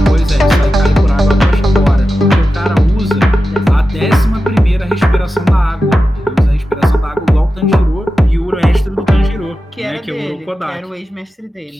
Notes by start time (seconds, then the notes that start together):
Already playing: G2
0.06 G3, kick, closed hi-hat, tambourine
0.18 closed hi-hat, tambourine
0.28 G1, open hi-hat, tambourine
0.40 G1 D3 G3 D4 G4, closed hi-hat, tambourine
0.51 F3, kick, clap, closed hi-hat, tambourine
0.63 G3, closed hi-hat, tambourine
0.74 G1 G3, open hi-hat, tambourine
0.85 G1, cross-stick, closed hi-hat, tambourine
0.96 G3, kick, closed hi-hat, tambourine
1.08 closed hi-hat, tambourine
1.19 G1 G3, open hi-hat, tambourine
1.30 G1, cross-stick, closed hi-hat, tambourine
1.41 F3, kick, clap, closed hi-hat, tambourine
1.53 cross-stick, closed hi-hat, tambourine
1.64 G1 G3, open hi-hat, tambourine
1.76 G1 G3, cross-stick, closed hi-hat, tambourine
1.86 kick, closed hi-hat, tambourine
1.98 closed hi-hat, tambourine
2.09 open hi-hat, tambourine
2.21 D3 G3 G4, closed hi-hat, tambourine
2.31 kick, clap, closed hi-hat, tambourine
2.43 closed hi-hat, tambourine
2.54 open hi-hat, tambourine
2.66 cross-stick, closed hi-hat, tambourine
2.77 kick, closed hi-hat, tambourine
2.88 closed hi-hat, tambourine
2.99 open hi-hat, tambourine
3.11 cross-stick, closed hi-hat, tambourine
3.22 kick, clap, closed hi-hat, tambourine
3.33 cross-stick, closed hi-hat, tambourine
3.44 open hi-hat, tambourine
3.56 cross-stick, closed hi-hat, tambourine
3.67 kick, closed hi-hat, tambourine
3.79 closed hi-hat, tambourine
3.89 open hi-hat, tambourine
4.01 D3 G3 G4, closed hi-hat, tambourine
4.12 kick, clap, tambourine
4.24 closed hi-hat, tambourine
4.34 open hi-hat, tambourine
4.46 cross-stick, closed hi-hat, tambourine
4.57 kick, tambourine
4.69 closed hi-hat, tambourine
4.80 open hi-hat, tambourine
4.91 cross-stick, closed hi-hat, tambourine
5.02 kick, clap, tambourine
5.14 cross-stick, closed hi-hat, tambourine
5.25 open hi-hat, tambourine
5.37 cross-stick, closed hi-hat, tambourine
5.47 kick, tambourine
5.59 closed hi-hat
5.70 open hi-hat, tambourine
5.81 D3 G3 G4, closed hi-hat, tambourine
5.92 kick, clap, tambourine
6.04 closed hi-hat, tambourine
6.15 open hi-hat, tambourine
6.27 cross-stick, closed hi-hat, tambourine
6.37 kick, tambourine
6.49 closed hi-hat, tambourine
6.60 open hi-hat, tambourine
6.72 cross-stick, closed hi-hat, tambourine
6.83 kick, clap, tambourine
6.94 cross-stick, closed hi-hat, tambourine
7.05 open hi-hat, tambourine
7.17 cross-stick, closed hi-hat, tambourine
7.28 kick, tambourine
7.39 closed hi-hat, tambourine
7.50 open hi-hat, tambourine
7.62 D3 G3 G4, closed hi-hat, tambourine
7.73 kick, clap
7.85 closed hi-hat, tambourine
7.95 open hi-hat, tambourine
8.07 cross-stick, closed hi-hat, tambourine
8.18 kick
8.30 closed hi-hat, tambourine
8.41 open hi-hat, tambourine
8.52 cross-stick, closed hi-hat, tambourine
8.63 kick, clap
8.75 cross-stick, tambourine
8.86 open hi-hat, tambourine
8.97 cross-stick, clap, closed hi-hat, tambourine
9.08 D3 G3 G4, kick